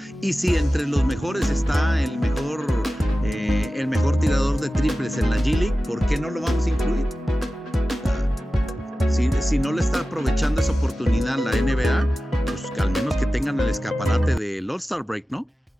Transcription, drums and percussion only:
0.48 kick, closed hi-hat, crash
0.79 closed hi-hat
0.96 kick
1.11 closed hi-hat
1.42 cross-stick, snare, closed hi-hat
1.74 closed hi-hat
2.06 closed hi-hat
2.22 kick
2.37 cross-stick, snare, closed hi-hat
2.69 kick, closed hi-hat
2.85 cross-stick, snare
3.00 kick, closed hi-hat
3.32 closed hi-hat
3.63 closed hi-hat
3.95 closed hi-hat
4.27 kick, closed hi-hat
4.58 closed hi-hat
4.75 kick
4.89 cross-stick, snare, closed hi-hat
5.21 closed hi-hat
5.38 snare
5.53 kick, closed hi-hat
5.85 closed hi-hat
6.01 kick
6.16 closed hi-hat
6.47 cross-stick, snare, closed hi-hat
6.79 closed hi-hat
7.11 closed hi-hat
7.28 kick
7.42 cross-stick, snare, closed hi-hat
7.74 kick, closed hi-hat
7.90 cross-stick, snare
8.05 kick, closed hi-hat
8.37 closed hi-hat
8.54 kick
8.68 cross-stick, closed hi-hat
9.00 closed hi-hat
9.32 kick, closed hi-hat
9.63 closed hi-hat
9.80 kick
9.94 cross-stick, snare, closed hi-hat
10.26 closed hi-hat
10.43 snare
10.58 kick, closed hi-hat, crash
10.90 closed hi-hat, cabasa
11.07 kick
11.21 closed hi-hat
11.52 cross-stick, snare, closed hi-hat, cabasa
11.70 high woodblock
11.85 closed hi-hat
12.01 high woodblock
12.16 closed hi-hat, cabasa
12.33 kick
12.48 cross-stick, snare, closed hi-hat, high woodblock
12.79 kick, closed hi-hat, cabasa
12.95 cross-stick, snare
13.11 kick, closed hi-hat
13.42 closed hi-hat, cabasa
13.74 closed hi-hat
14.05 closed hi-hat, cabasa
14.23 high woodblock

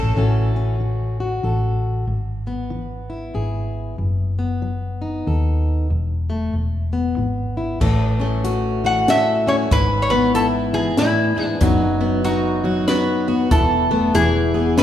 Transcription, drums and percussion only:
7.81 kick, crash
8.45 closed hi-hat
9.08 snare, closed hi-hat
9.71 kick, closed hi-hat
10.35 closed hi-hat
10.97 snare, closed hi-hat
11.61 kick, closed hi-hat
12.24 closed hi-hat
12.88 snare, closed hi-hat
13.51 kick, closed hi-hat
14.15 closed hi-hat
14.78 snare, closed hi-hat

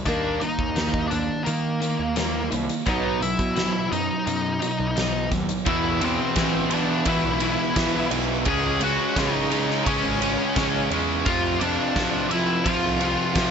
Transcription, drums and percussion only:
0.06 kick, closed hi-hat
0.41 closed hi-hat
0.59 kick
0.76 snare, closed hi-hat
0.94 kick
1.11 closed hi-hat
1.46 closed hi-hat
1.82 closed hi-hat
2.16 snare, closed hi-hat
2.52 closed hi-hat
2.69 closed hi-hat
2.87 kick, closed hi-hat
3.23 closed hi-hat
3.39 kick, closed hi-hat
3.56 snare, closed hi-hat
3.93 closed hi-hat
4.27 closed hi-hat
4.62 closed hi-hat
4.97 snare, closed hi-hat
5.32 kick, snare, closed hi-hat
5.49 closed hi-hat
5.66 kick, ride
6.01 ride
6.36 kick, snare, ride
6.71 ride
7.05 kick, ride
7.40 ride
7.76 kick, snare, ride
8.11 ride
8.45 kick, ride
8.81 ride
9.16 kick, snare, ride
9.51 ride
9.70 snare
9.86 kick, ride
10.22 ride
10.56 kick, snare, ride
10.91 ride
11.26 kick, ride
11.61 ride
11.96 kick, snare, ride
12.31 ride
12.66 kick, ride
13.01 ride
13.35 kick, snare, ride

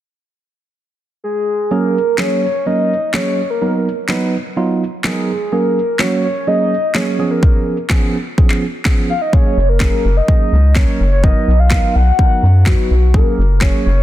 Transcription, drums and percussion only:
2.18 snare, clap
3.14 snare, clap
4.09 snare, clap
5.04 snare, clap
5.99 snare, clap
6.95 snare, clap
7.43 kick
7.90 kick, snare, clap
8.38 kick
8.50 clap
8.85 kick, snare, clap
9.33 kick
9.80 kick, snare, clap
10.28 kick
10.75 kick, snare, clap
11.24 kick
11.70 kick, snare, clap
12.19 kick
12.66 kick, snare, clap
13.14 kick
13.61 kick, snare, clap

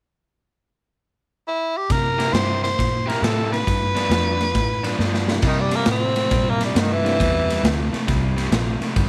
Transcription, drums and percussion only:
1.90 kick, snare, ride
2.20 snare, ride
2.34 snare, ride
2.65 snare, ride
2.79 kick, snare, ride
3.09 snare, ride
3.24 snare, ride
3.54 snare, ride
3.67 kick, snare, ride
3.96 snare, ride
4.11 snare, ride
4.40 snare, ride
4.55 kick, snare, ride
4.84 snare, ride
5.00 snare
5.14 snare
5.28 snare
5.42 kick, snare, crash
5.71 snare, ride
5.86 snare, ride
6.16 snare, ride
6.31 kick, snare, ride
6.61 snare, ride
6.76 snare, ride
7.06 snare, ride
7.20 kick, snare, ride
7.50 snare, ride
7.65 snare, ride
7.94 snare, ride
8.08 kick, snare, ride
8.38 snare, ride
8.52 snare, ride
8.82 snare, ride
8.96 kick, snare, ride

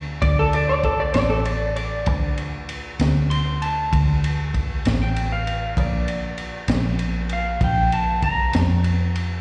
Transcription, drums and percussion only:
0.22 kick, ride
0.53 ride
0.83 kick, ride
1.14 snare, ride
1.45 ride
1.76 ride
2.06 kick, ride
2.38 ride
2.69 ride
3.00 snare, ride
3.31 ride
3.62 ride
3.93 kick, ride
4.24 ride
4.54 kick, ride
4.85 snare, ride
5.16 ride
5.47 ride
5.77 kick, ride
6.08 ride
6.38 ride
6.68 snare, ride
6.99 ride
7.29 ride
7.61 kick, ride
7.92 ride
8.22 kick, ride
8.53 snare, ride
8.84 ride
9.16 ride

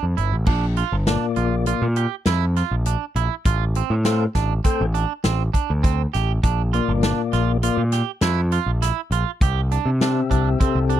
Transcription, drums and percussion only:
0.18 closed hi-hat
0.46 kick, crash
0.77 closed hi-hat
1.07 snare, closed hi-hat
1.36 closed hi-hat
1.66 closed hi-hat
1.96 closed hi-hat
2.26 snare, closed hi-hat
2.56 snare, closed hi-hat
2.86 closed hi-hat
3.16 closed hi-hat
3.45 kick, closed hi-hat
3.75 closed hi-hat
4.05 snare, closed hi-hat
4.35 kick, snare, closed hi-hat
4.64 kick, closed hi-hat
4.95 closed hi-hat
5.24 snare, closed hi-hat
5.54 kick, closed hi-hat
5.84 kick, closed hi-hat
6.14 snare, closed hi-hat
6.43 kick, closed hi-hat
6.74 closed hi-hat
7.03 snare, closed hi-hat
7.33 snare, closed hi-hat
7.63 closed hi-hat
7.92 snare, closed hi-hat
8.21 snare, closed hi-hat
8.52 closed hi-hat
8.82 snare, closed hi-hat
9.12 closed hi-hat
9.41 kick, closed hi-hat
9.71 closed hi-hat
10.01 snare, closed hi-hat
10.31 kick, closed hi-hat
10.61 kick, closed hi-hat
10.90 closed hi-hat

